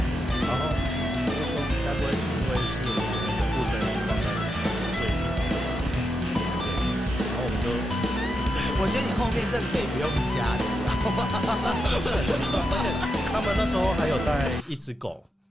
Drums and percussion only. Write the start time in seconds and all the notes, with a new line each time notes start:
0.00 kick
0.15 snare
0.28 kick, ride
0.42 snare, ride
0.71 kick, ride
0.78 kick, snare
0.85 kick, ride
1.14 ride
1.27 snare, ride
1.56 ride
1.70 kick, ride
1.85 snare
1.99 kick, ride
2.12 snare, ride
2.41 kick, ride
2.48 kick
2.55 kick, ride
2.83 ride
2.97 snare, ride
3.26 ride
3.38 kick, ride
3.54 snare
3.68 kick, ride
3.82 snare, ride
4.10 kick, ride
4.17 kick
4.22 kick, ride
4.52 ride
4.65 snare, ride
4.95 ride
5.08 kick, ride
5.37 kick, ride
5.51 snare, ride
5.79 kick, ride
5.86 kick, snare
5.93 kick, ride
6.22 ride
6.36 snare, ride
6.63 ride
6.78 kick, ride
6.92 snare
7.07 kick, ride
7.19 snare, ride
7.48 kick, ride
7.55 kick, snare
7.61 kick, ride
7.91 ride
8.03 snare, ride
8.33 ride
8.46 kick, ride
8.61 snare
8.75 kick, ride
8.88 snare, ride
9.18 kick, ride
9.25 kick, snare
9.31 kick, ride
9.60 ride
9.74 snare, ride
10.02 ride
10.16 kick, ride
10.45 kick, ride
10.59 snare, ride
10.87 kick, ride
10.94 kick, snare
11.01 kick, ride
11.29 ride
11.43 snare, ride
11.72 ride
11.85 kick, ride
12.15 kick, ride
12.28 snare, ride
12.57 kick, ride
12.63 kick, snare
12.71 kick, ride
13.00 ride
13.14 snare, ride
13.42 ride
13.55 kick, ride
13.70 snare
13.84 kick, ride
13.98 snare, ride
14.27 kick, ride
14.34 kick, snare
14.40 kick, ride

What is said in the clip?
然后嗯，我就说：“该不会是因为是我的那个护身符放在我的床头，所以去找你了吧？”嗯，对。然后我们就，我觉得你后面这个可以不用加，你知道吗？但是就是很奇怪，而且他们那时候还有带一只狗，